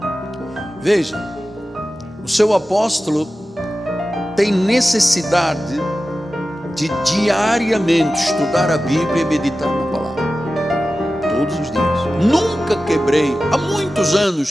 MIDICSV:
0, 0, Header, 1, 2, 480
1, 0, Start_track
1, 0, Key_signature, -3, "major"
1, 0, Tempo, 556070
1, 19, Time_signature, 3, 2, 24, 8
1, 980, Tempo, 619195
1, 2420, Tempo, 580271
1, 2910, Key_signature, -2, "major"
1, 3380, Tempo, 551471
1, 7700, Tempo, 535236
1, 8665, Key_signature, -3, "major"
1, 10580, Tempo, 551471
1, 12246, End_track
2, 0, Start_track
2, 0, Title_t, "Grand piano"
2, 0, Program_c, 0, 0
2, 0, Control_c, 0, 64, 127
2, 16, Note_on_c, 0, 87, 89
2, 29, Note_on_c, 0, 75, 64
2, 33, Control_c, 0, 64, 0
2, 34, Note_on_c, 0, 36, 64
2, 161, Control_c, 0, 64, 127
2, 193, Note_on_c, 0, 55, 42
2, 344, Note_on_c, 0, 60, 44
2, 350, Note_on_c, 0, 70, 46
2, 434, Note_off_c, 0, 55, 0
2, 461, Note_off_c, 0, 75, 0
2, 479, Note_off_c, 0, 60, 0
2, 482, Note_off_c, 0, 36, 0
2, 483, Note_off_c, 0, 70, 0
2, 485, Note_on_c, 0, 91, 76
2, 487, Note_off_c, 0, 87, 0
2, 495, Note_on_c, 0, 79, 55
2, 499, Note_on_c, 0, 34, 52
2, 502, Control_c, 0, 64, 0
2, 657, Note_on_c, 0, 55, 43
2, 666, Control_c, 0, 64, 127
2, 820, Note_on_c, 0, 63, 42
2, 824, Note_on_c, 0, 70, 45
2, 916, Note_off_c, 0, 55, 0
2, 949, Note_off_c, 0, 79, 0
2, 968, Note_off_c, 0, 63, 0
2, 970, Note_off_c, 0, 70, 0
2, 971, Note_off_c, 0, 34, 0
2, 974, Note_on_c, 0, 89, 74
2, 978, Note_off_c, 0, 91, 0
2, 984, Note_on_c, 0, 77, 59
2, 990, Note_on_c, 0, 34, 56
2, 994, Control_c, 0, 64, 0
2, 1136, Control_c, 0, 64, 127
2, 1151, Note_on_c, 0, 56, 42
2, 1312, Note_on_c, 0, 62, 35
2, 1314, Note_on_c, 0, 70, 39
2, 1407, Note_off_c, 0, 56, 0
2, 1438, Note_off_c, 0, 77, 0
2, 1455, Note_on_c, 0, 87, 70
2, 1456, Note_off_c, 0, 62, 0
2, 1457, Note_off_c, 0, 34, 0
2, 1457, Note_off_c, 0, 70, 0
2, 1464, Note_off_c, 0, 89, 0
2, 1464, Note_on_c, 0, 75, 52
2, 1470, Note_on_c, 0, 39, 51
2, 1484, Control_c, 0, 64, 0
2, 1640, Note_on_c, 0, 46, 38
2, 1646, Control_c, 0, 64, 127
2, 1794, Note_on_c, 0, 55, 36
2, 1891, Note_off_c, 0, 46, 0
2, 1957, Note_on_c, 0, 63, 37
2, 2046, Note_off_c, 0, 55, 0
2, 2101, Note_on_c, 0, 70, 39
2, 2205, Note_off_c, 0, 63, 0
2, 2264, Note_on_c, 0, 63, 42
2, 2355, Note_off_c, 0, 70, 0
2, 2417, Note_on_c, 0, 55, 41
2, 2519, Note_off_c, 0, 63, 0
2, 2580, Note_on_c, 0, 46, 36
2, 2634, Note_off_c, 0, 75, 0
2, 2662, Note_off_c, 0, 87, 0
2, 2683, Note_off_c, 0, 55, 0
2, 2753, Note_on_c, 0, 55, 37
2, 2844, Note_off_c, 0, 46, 0
2, 2879, Note_off_c, 0, 39, 0
2, 2894, Note_on_c, 0, 74, 90
2, 2909, Note_on_c, 0, 34, 67
2, 2911, Note_off_c, 0, 55, 0
2, 2928, Control_c, 0, 64, 0
2, 3053, Control_c, 0, 64, 127
2, 3136, Note_on_c, 0, 75, 87
2, 3138, Note_off_c, 0, 34, 0
2, 3138, Note_off_c, 0, 74, 0
2, 3152, Note_on_c, 0, 53, 49
2, 3155, Note_on_c, 0, 62, 45
2, 3158, Note_on_c, 0, 70, 54
2, 3247, Note_on_c, 0, 77, 91
2, 3259, Note_off_c, 0, 75, 0
2, 3360, Note_off_c, 0, 53, 0
2, 3362, Note_off_c, 0, 62, 0
2, 3362, Note_on_c, 0, 79, 90
2, 3363, Note_off_c, 0, 70, 0
2, 3371, Note_off_c, 0, 77, 0
2, 3381, Note_on_c, 0, 62, 45
2, 3383, Note_on_c, 0, 53, 47
2, 3387, Note_on_c, 0, 70, 52
2, 3596, Note_off_c, 0, 62, 0
2, 3598, Note_off_c, 0, 53, 0
2, 3600, Note_off_c, 0, 70, 0
2, 3628, Note_on_c, 0, 53, 52
2, 3631, Note_on_c, 0, 62, 50
2, 3637, Note_on_c, 0, 70, 54
2, 3837, Note_off_c, 0, 53, 0
2, 3839, Note_off_c, 0, 62, 0
2, 3842, Note_off_c, 0, 70, 0
2, 3844, Note_on_c, 0, 77, 78
2, 3847, Note_off_c, 0, 79, 0
2, 3862, Note_on_c, 0, 53, 49
2, 3866, Note_on_c, 0, 62, 51
2, 3868, Note_on_c, 0, 70, 56
2, 4075, Note_off_c, 0, 53, 0
2, 4077, Note_off_c, 0, 62, 0
2, 4078, Note_off_c, 0, 70, 0
2, 4092, Note_on_c, 0, 62, 46
2, 4093, Note_on_c, 0, 53, 48
2, 4096, Note_on_c, 0, 70, 51
2, 4309, Note_off_c, 0, 62, 0
2, 4310, Note_off_c, 0, 53, 0
2, 4311, Note_off_c, 0, 70, 0
2, 4322, Note_on_c, 0, 74, 91
2, 4329, Note_off_c, 0, 77, 0
2, 4339, Note_on_c, 0, 38, 70
2, 4351, Control_c, 0, 64, 0
2, 4511, Control_c, 0, 64, 127
2, 4568, Note_off_c, 0, 38, 0
2, 4576, Note_on_c, 0, 53, 50
2, 4577, Note_on_c, 0, 62, 50
2, 4579, Note_on_c, 0, 70, 54
2, 4789, Note_off_c, 0, 53, 0
2, 4789, Note_off_c, 0, 62, 0
2, 4790, Note_off_c, 0, 70, 0
2, 4796, Note_on_c, 0, 72, 88
2, 4804, Note_off_c, 0, 74, 0
2, 4810, Note_on_c, 0, 53, 52
2, 4813, Note_on_c, 0, 62, 49
2, 4820, Note_on_c, 0, 70, 52
2, 5027, Note_off_c, 0, 53, 0
2, 5029, Note_off_c, 0, 62, 0
2, 5033, Note_off_c, 0, 70, 0
2, 5047, Note_on_c, 0, 53, 54
2, 5051, Note_on_c, 0, 62, 54
2, 5056, Note_on_c, 0, 70, 56
2, 5260, Note_off_c, 0, 70, 0
2, 5267, Note_off_c, 0, 53, 0
2, 5269, Note_off_c, 0, 62, 0
2, 5273, Note_on_c, 0, 70, 89
2, 5286, Note_off_c, 0, 72, 0
2, 5294, Note_on_c, 0, 53, 52
2, 5297, Note_on_c, 0, 62, 55
2, 5511, Note_off_c, 0, 53, 0
2, 5512, Note_off_c, 0, 62, 0
2, 5532, Note_off_c, 0, 70, 0
2, 5537, Note_on_c, 0, 53, 54
2, 5537, Note_on_c, 0, 62, 51
2, 5545, Note_on_c, 0, 70, 58
2, 5750, Note_off_c, 0, 62, 0
2, 5751, Note_off_c, 0, 53, 0
2, 5755, Note_off_c, 0, 70, 0
2, 5763, Note_on_c, 0, 72, 98
2, 5779, Note_on_c, 0, 36, 76
2, 5788, Control_c, 0, 64, 0
2, 5934, Control_c, 0, 64, 127
2, 6003, Note_on_c, 0, 63, 52
2, 6007, Note_off_c, 0, 36, 0
2, 6007, Note_on_c, 0, 55, 53
2, 6011, Note_on_c, 0, 67, 57
2, 6225, Note_off_c, 0, 63, 0
2, 6227, Note_off_c, 0, 55, 0
2, 6229, Note_off_c, 0, 67, 0
2, 6238, Note_on_c, 0, 79, 98
2, 6249, Note_off_c, 0, 72, 0
2, 6254, Note_on_c, 0, 55, 52
2, 6261, Note_on_c, 0, 63, 52
2, 6261, Note_on_c, 0, 67, 58
2, 6474, Note_off_c, 0, 55, 0
2, 6478, Note_off_c, 0, 63, 0
2, 6478, Note_off_c, 0, 67, 0
2, 6499, Note_on_c, 0, 55, 56
2, 6504, Note_on_c, 0, 63, 55
2, 6507, Note_on_c, 0, 67, 61
2, 6718, Note_off_c, 0, 55, 0
2, 6721, Note_off_c, 0, 63, 0
2, 6723, Note_off_c, 0, 67, 0
2, 6728, Note_on_c, 0, 77, 111
2, 6734, Note_off_c, 0, 79, 0
2, 6742, Note_on_c, 0, 55, 55
2, 6746, Note_on_c, 0, 63, 61
2, 6751, Note_on_c, 0, 67, 62
2, 6847, Note_on_c, 0, 79, 98
2, 6856, Note_off_c, 0, 77, 0
2, 6959, Note_off_c, 0, 55, 0
2, 6961, Note_off_c, 0, 63, 0
2, 6962, Note_on_c, 0, 75, 100
2, 6964, Note_off_c, 0, 67, 0
2, 6975, Note_off_c, 0, 79, 0
2, 6981, Note_on_c, 0, 55, 58
2, 6981, Note_on_c, 0, 63, 54
2, 6987, Note_on_c, 0, 67, 59
2, 7084, Note_on_c, 0, 77, 99
2, 7092, Note_off_c, 0, 75, 0
2, 7198, Note_off_c, 0, 55, 0
2, 7198, Note_off_c, 0, 63, 0
2, 7201, Note_off_c, 0, 67, 0
2, 7201, Note_on_c, 0, 75, 108
2, 7209, Note_on_c, 0, 27, 76
2, 7213, Note_off_c, 0, 77, 0
2, 7220, Note_on_c, 0, 39, 83
2, 7236, Control_c, 0, 64, 0
2, 7390, Control_c, 0, 64, 127
2, 7447, Note_off_c, 0, 27, 0
2, 7453, Note_off_c, 0, 39, 0
2, 7458, Note_on_c, 0, 55, 61
2, 7464, Note_on_c, 0, 60, 59
2, 7467, Note_on_c, 0, 67, 62
2, 7563, Note_on_c, 0, 72, 95
2, 7570, Note_off_c, 0, 75, 0
2, 7674, Note_off_c, 0, 55, 0
2, 7677, Note_on_c, 0, 74, 98
2, 7678, Note_off_c, 0, 60, 0
2, 7679, Note_off_c, 0, 67, 0
2, 7691, Note_off_c, 0, 72, 0
2, 7693, Note_on_c, 0, 55, 54
2, 7700, Note_on_c, 0, 60, 60
2, 7701, Note_on_c, 0, 67, 61
2, 7915, Note_off_c, 0, 55, 0
2, 7919, Note_off_c, 0, 60, 0
2, 7920, Note_off_c, 0, 67, 0
2, 7939, Note_on_c, 0, 55, 62
2, 7946, Note_on_c, 0, 60, 64
2, 7949, Note_on_c, 0, 67, 69
2, 8157, Note_off_c, 0, 55, 0
2, 8158, Note_on_c, 0, 72, 105
2, 8161, Note_off_c, 0, 60, 0
2, 8162, Note_off_c, 0, 67, 0
2, 8172, Note_off_c, 0, 74, 0
2, 8178, Note_on_c, 0, 55, 61
2, 8179, Note_on_c, 0, 60, 63
2, 8182, Note_on_c, 0, 67, 73
2, 8397, Note_off_c, 0, 55, 0
2, 8398, Note_off_c, 0, 60, 0
2, 8400, Note_off_c, 0, 67, 0
2, 8417, Note_on_c, 0, 55, 59
2, 8421, Note_on_c, 0, 60, 59
2, 8425, Note_on_c, 0, 67, 63
2, 8637, Note_off_c, 0, 55, 0
2, 8639, Note_off_c, 0, 60, 0
2, 8641, Note_off_c, 0, 67, 0
2, 8647, Note_on_c, 0, 70, 112
2, 8652, Note_on_c, 0, 27, 84
2, 8653, Note_off_c, 0, 72, 0
2, 8664, Note_on_c, 0, 39, 86
2, 8679, Control_c, 0, 64, 0
2, 8835, Control_c, 0, 64, 127
2, 8888, Note_off_c, 0, 27, 0
2, 8894, Note_on_c, 0, 55, 58
2, 8895, Note_off_c, 0, 39, 0
2, 8905, Note_on_c, 0, 63, 59
2, 8908, Note_on_c, 0, 67, 68
2, 8996, Note_on_c, 0, 74, 108
2, 9012, Note_off_c, 0, 70, 0
2, 9111, Note_off_c, 0, 55, 0
2, 9117, Note_off_c, 0, 63, 0
2, 9119, Note_off_c, 0, 67, 0
2, 9120, Note_on_c, 0, 77, 121
2, 9127, Note_off_c, 0, 74, 0
2, 9140, Note_on_c, 0, 55, 58
2, 9143, Note_on_c, 0, 63, 59
2, 9146, Note_on_c, 0, 67, 62
2, 9354, Note_off_c, 0, 55, 0
2, 9356, Note_off_c, 0, 63, 0
2, 9358, Note_off_c, 0, 67, 0
2, 9376, Note_on_c, 0, 55, 65
2, 9385, Note_on_c, 0, 63, 62
2, 9387, Note_on_c, 0, 67, 72
2, 9592, Note_off_c, 0, 55, 0
2, 9595, Note_on_c, 0, 75, 105
2, 9597, Note_off_c, 0, 63, 0
2, 9598, Note_off_c, 0, 67, 0
2, 9607, Note_off_c, 0, 77, 0
2, 9611, Note_on_c, 0, 55, 68
2, 9614, Note_on_c, 0, 63, 67
2, 9617, Note_on_c, 0, 67, 70
2, 9830, Note_off_c, 0, 55, 0
2, 9832, Note_off_c, 0, 63, 0
2, 9834, Note_off_c, 0, 67, 0
2, 9848, Note_on_c, 0, 55, 62
2, 9850, Note_on_c, 0, 63, 60
2, 9857, Note_on_c, 0, 67, 64
2, 10067, Note_on_c, 0, 72, 124
2, 10069, Note_off_c, 0, 55, 0
2, 10070, Note_off_c, 0, 63, 0
2, 10074, Note_off_c, 0, 67, 0
2, 10080, Note_on_c, 0, 29, 79
2, 10086, Note_on_c, 0, 41, 93
2, 10088, Note_off_c, 0, 75, 0
2, 10115, Control_c, 0, 64, 0
2, 10258, Control_c, 0, 64, 127
2, 10321, Note_off_c, 0, 29, 0
2, 10325, Note_off_c, 0, 41, 0
2, 10330, Note_on_c, 0, 56, 62
2, 10333, Note_on_c, 0, 62, 63
2, 10334, Note_on_c, 0, 65, 64
2, 10551, Note_off_c, 0, 56, 0
2, 10553, Note_off_c, 0, 62, 0
2, 10553, Note_off_c, 0, 65, 0
2, 10556, Note_on_c, 0, 70, 84
2, 10564, Note_off_c, 0, 72, 0
2, 10570, Note_on_c, 0, 56, 62
2, 10575, Note_on_c, 0, 62, 58
2, 10578, Note_on_c, 0, 65, 68
2, 10788, Note_off_c, 0, 56, 0
2, 10791, Note_off_c, 0, 62, 0
2, 10793, Note_off_c, 0, 65, 0
2, 10809, Note_on_c, 0, 56, 65
2, 10817, Note_on_c, 0, 62, 65
2, 10818, Note_on_c, 0, 65, 75
2, 11030, Note_off_c, 0, 56, 0
2, 11035, Note_off_c, 0, 62, 0
2, 11035, Note_off_c, 0, 65, 0
2, 11048, Note_off_c, 0, 70, 0
2, 11048, Note_on_c, 0, 68, 106
2, 11059, Note_on_c, 0, 56, 64
2, 11066, Note_on_c, 0, 62, 63
2, 11068, Note_on_c, 0, 65, 70
2, 11277, Note_off_c, 0, 56, 0
2, 11281, Note_off_c, 0, 62, 0
2, 11282, Note_off_c, 0, 65, 0
2, 11300, Note_on_c, 0, 56, 61
2, 11310, Note_on_c, 0, 62, 62
2, 11311, Note_on_c, 0, 65, 64
2, 11515, Note_off_c, 0, 56, 0
2, 11518, Note_on_c, 0, 70, 113
2, 11520, Note_off_c, 0, 62, 0
2, 11521, Note_off_c, 0, 65, 0
2, 11534, Note_off_c, 0, 68, 0
2, 11535, Note_on_c, 0, 31, 85
2, 11557, Control_c, 0, 64, 0
2, 11691, Control_c, 0, 64, 127
2, 11765, Note_off_c, 0, 70, 0
2, 11767, Note_off_c, 0, 31, 0
2, 11775, Note_on_c, 0, 55, 62
2, 11778, Note_on_c, 0, 63, 63
2, 11778, Note_on_c, 0, 70, 64
2, 11991, Note_off_c, 0, 55, 0
2, 11992, Note_off_c, 0, 63, 0
2, 11993, Note_off_c, 0, 70, 0
2, 11998, Note_on_c, 0, 75, 99
2, 12013, Note_on_c, 0, 55, 57
2, 12016, Note_on_c, 0, 63, 61
2, 12023, Note_on_c, 0, 70, 65
2, 12236, Note_off_c, 0, 55, 0
2, 12237, Note_off_c, 0, 63, 0
2, 12241, Note_off_c, 0, 70, 0
2, 12246, Note_off_c, 0, 75, 0
2, 12246, End_track
0, 0, End_of_file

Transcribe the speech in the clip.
Veja, o seu apóstolo tem necessidade de diariamente estudar a Bíblia e meditar na palavra. Todos os dias. Nunca quebrei, há muitos anos